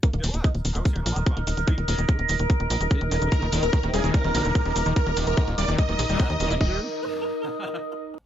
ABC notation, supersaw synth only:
X:1
M:4/4
L:1/16
Q:1/4=146
K:none
V:1 name="Supersaw synth"
z16 | z16 | _B2 z B2 z _A z B6- B z | _B2 z B2 z d z _e6- e z |
_e2 z12 z2 |]